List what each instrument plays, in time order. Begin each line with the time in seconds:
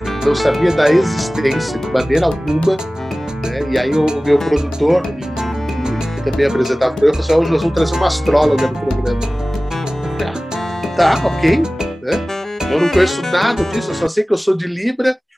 Already playing: upright bass A#1, grand piano A2 A3 A4
0.04 baritone saxophone G2, alto saxophone G4, high conga, maracas
0.21 grand piano A2 A3 A4, high bongo, high conga, maracas
0.36 baritone saxophone A2, alto saxophone A4, high bongo, high conga, maracas
0.54 grand piano D3 D4 F4, high bongo, high conga, claves, maracas
0.70 upright bass F2, grand piano D3 D4 F4, high conga, maracas
0.85 baritone saxophone C3, alto saxophone C5, high bongo, high conga, low conga, claves, maracas
1.01 baritone saxophone A2, grand piano A2 A3 A4, alto saxophone A4, high bongo, high conga, maracas
1.19 upright bass B1, grand piano D3 D4 F4, high bongo, low bongo, high conga, maracas
1.35 grand piano A2 A3 A4, high bongo, high conga, maracas
1.50 baritone saxophone B2, alto saxophone B4, high bongo, high conga, claves, maracas
1.67 baritone saxophone F#2, grand piano D3 D4 F#4, alto saxophone F#4, high bongo, high conga, maracas
1.83 grand piano A2 A3 A4, high bongo, high conga, maracas
1.99 upright bass C2, grand piano E3 E4 G4, high bongo, high conga, claves, maracas
2.15 high bongo, high conga, maracas
2.31 upright bass E2, grand piano E3 E4 G4, high bongo, high conga, maracas
2.47 upright bass F2, grand piano A#2 A#3 A#4, low bongo, claves, maracas
2.52 low conga
2.63 low bongo, low conga, maracas
2.78 grand piano A2 A3 A4, high bongo, high conga, maracas
2.95 baritone saxophone C3, high bongo, high conga, maracas
3.10 grand piano C3 C4 D4, baritone saxophone D3, high bongo, high conga, claves, maracas
3.27 upright bass C2, grand piano A2 A3 A4, high conga, maracas
3.44 high bongo, high conga, low conga, claves, maracas
3.60 grand piano C3 C4 D4, high bongo, high conga, maracas
3.75 upright bass E2, grand piano C3 C4 D4, high bongo, low bongo, high conga, maracas
3.91 grand piano A#2 A#3 A#4, high bongo, high conga, maracas
4.08 high bongo, high conga, claves, maracas
4.23 baritone saxophone D3, grand piano D3 D4 E4, high bongo, high conga, maracas
4.40 baritone saxophone E3, high bongo, high conga, maracas
4.56 upright bass D#2, grand piano C#3 C#4 D#4, high bongo, claves, maracas
4.72 high bongo, high conga, maracas
4.88 grand piano C#3 C#4 D#4, high bongo, high conga, maracas
5.04 upright bass D2, high bongo, low bongo, high conga, claves, maracas
5.20 grand piano C3 C4 D4, high conga, maracas
5.36 grand piano A2 A3 A4, baritone saxophone F3, high bongo, high conga, maracas
5.53 baritone saxophone D3, high bongo, high conga, maracas
5.68 grand piano C3 C4 D4, high bongo, high conga, claves, maracas
5.84 upright bass A1, grand piano A2 A3 A4, high conga, maracas
6.01 baritone saxophone E3, high bongo, high conga, low conga, claves, maracas
6.17 grand piano C3 C4 D4, high bongo, high conga, maracas
6.33 upright bass D#2, grand piano C3 C4 D4, high bongo, low bongo, high conga, maracas
6.49 grand piano A#2 A#3 A#4, high bongo, high conga, maracas
6.65 high bongo, high conga, claves, maracas
6.81 grand piano C#3 C#4 D#4, high bongo, high conga, maracas
6.97 high bongo, high conga, maracas
7.13 upright bass D2, grand piano C3 C4 D4, high bongo, high conga, claves, maracas
7.29 high bongo, high conga, maracas
7.44 grand piano C3 C4 D4, high bongo, high conga, maracas
7.60 upright bass C#2, high bongo, high conga, claves, maracas
7.77 grand piano F3 F4 G#4, low bongo, high conga, maracas
7.93 grand piano C3 C4 C5, baritone saxophone F3, high bongo, high conga, maracas
8.09 baritone saxophone D#3, high bongo, high conga, maracas
8.26 grand piano F3 F4 G#4, high bongo, high conga, claves, maracas
8.42 upright bass G#1, grand piano C3 C4 C5, high conga, maracas
8.58 baritone saxophone F3, high bongo, high conga, low conga, claves, maracas
8.74 grand piano F3 F4 G#4, high bongo, high conga, low conga, maracas
8.90 upright bass G1, grand piano F3 F4 G#4, high bongo, low bongo, high conga, maracas
9.06 grand piano A#2 A#3 A#4, high bongo, high conga, maracas
9.21 baritone saxophone D3, high bongo, high conga, claves, maracas
9.39 grand piano D3 D4 F4, high bongo, high conga, maracas
9.54 high bongo, high conga, maracas
9.70 upright bass C2, baritone saxophone E3, grand piano E3 E4 G4, high bongo, high conga, claves, maracas
9.85 baritone saxophone D3, high bongo, high conga, maracas
10.03 grand piano E3 E4 G4, high bongo, high conga, maracas
10.19 upright bass F2, high bongo, low bongo, high conga, claves, maracas
10.35 grand piano C3 C4 D4, maracas
10.51 grand piano A2 A3 A4, baritone saxophone F3, high bongo, high conga, maracas
10.68 high bongo, high conga, maracas
10.83 grand piano C3 C4 D4, high bongo, high conga, claves, maracas
10.99 upright bass C2, grand piano A2 A3 A4, baritone saxophone G3, high conga, maracas
11.15 baritone saxophone F3, high bongo, high conga, low conga, claves, maracas
11.32 grand piano C3 C4 D4, high bongo, high conga, low conga, maracas
11.47 upright bass E2, grand piano C3 C4 D4, high bongo, low bongo, high conga, maracas
11.63 grand piano B2 B3 B4, high bongo, high conga, maracas
11.79 upright bass E2, grand piano B3 D4 E4, high bongo, high conga, claves, maracas
12.12 upright bass E2, grand piano B3 D4 E4, high bongo, high conga, claves, maracas
12.28 baritone saxophone G3
12.44 baritone saxophone G#3
12.60 upright bass E2, grand piano B3 D4 E4, baritone saxophone B3, high bongo, high conga, claves, maracas
12.76 baritone saxophone D4
12.92 upright bass E2, grand piano B3 D4 E4, baritone saxophone C4, high bongo, high conga, claves, maracas
13.08 grand piano C#3 C#4 C#5, baritone saxophone C#4, cowbell, high conga, maracas
13.23 baritone saxophone B3, maracas
13.27 high conga
13.40 grand piano E3 E4 G#4, baritone saxophone G#3, cowbell, high conga, claves, maracas
13.56 upright bass E2, grand piano E3 E4 G#4, baritone saxophone G3, high conga, maracas
13.73 baritone saxophone F#3, cowbell, high conga, low conga, claves, maracas
13.89 baritone saxophone A2, grand piano C#3 C#4 C#5, high conga, maracas
14.04 baritone saxophone C#3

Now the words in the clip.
não sabia da existência de maneira alguma. Né? E aí o, o meu produtor, e, e, que também apresentava para eu, falou assim: hoje nós vamos trazer uma astróloga no programa. Eu falei: ah, tá, ok. Né? Eu não conheço nada disso, eu só sei que eu sou de Libra